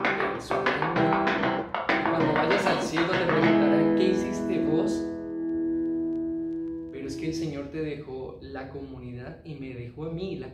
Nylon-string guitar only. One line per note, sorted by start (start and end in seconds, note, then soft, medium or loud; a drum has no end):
0.04 0.19 D3 medium
0.04 0.19 G3 medium
0.04 0.19 B3 medium
0.04 0.18 G4 medium
0.19 0.33 D3 soft
0.19 0.34 G3 soft
0.19 0.34 B3 medium
0.19 0.34 G4 medium
0.35 muted nylon-string guitar stroke medium
0.50 0.96 D3 soft
0.50 0.95 G3 medium
0.50 0.96 B3 medium
0.50 0.96 G4 medium
0.95 1.41 C3 loud
0.95 1.32 E3 loud
0.95 1.32 G3 loud
0.95 1.33 C4 loud
0.95 1.33 E4 loud
1.33 1.37 E3 medium
1.33 1.37 G3 medium
1.33 1.37 C4 medium
1.33 1.38 E4 medium
1.38 1.56 C3 medium
1.38 1.42 E3 medium
1.38 1.41 G3 medium
1.38 1.41 C4 medium
1.38 1.42 E4 medium
1.42 1.57 E3 loud
1.42 1.57 G3 medium
1.42 1.57 C4 medium
1.42 1.58 E4 medium
1.57 muted nylon-string guitar stroke medium
1.89 2.04 E3 medium
1.89 2.04 G3 medium
1.89 2.04 C4 medium
1.89 2.04 E4 medium
2.05 2.20 G3 medium
2.05 2.20 C4 medium
2.05 2.20 E4 medium
2.20 2.66 B2 medium
2.20 2.57 F#3 medium
2.20 2.58 B3 medium
2.20 2.58 D#4 loud
2.20 2.59 F#4 medium
2.58 2.62 F#3 medium
2.58 2.62 B3 medium
2.58 2.63 D#4 medium
2.58 2.63 F#4 medium
2.63 2.67 F#3 medium
2.63 2.67 B3 medium
2.63 2.67 D#4 medium
2.63 2.68 F#4 medium
2.67 2.82 B2 medium
2.67 2.82 F#3 medium
2.67 2.82 B3 medium
2.67 2.82 D#4 medium
2.67 2.83 F#4 medium
2.83 muted nylon-string guitar stroke medium
3.12 3.27 F#3 medium
3.12 3.28 B3 medium
3.12 3.28 D#4 medium
3.12 3.29 F#4 medium
3.30 3.35 B2 medium
3.30 3.35 E3 medium
3.30 3.35 G#3 medium
3.30 3.36 E4 medium
3.30 3.37 F#4 soft
3.36 3.39 B2 medium
3.36 3.39 E3 medium
3.36 3.40 G#3 medium
3.36 3.41 B3 medium
3.36 3.41 E4 medium
3.41 3.44 B2 medium
3.41 3.44 E3 medium
3.41 3.45 G#3 medium
3.41 3.45 B3 medium
3.41 3.45 E4 medium
3.45 7.41 E2 medium
3.45 7.41 B2 medium
3.45 7.41 E3 medium
3.45 7.41 G#3 medium
3.45 7.42 B3 loud
3.45 7.42 E4 loud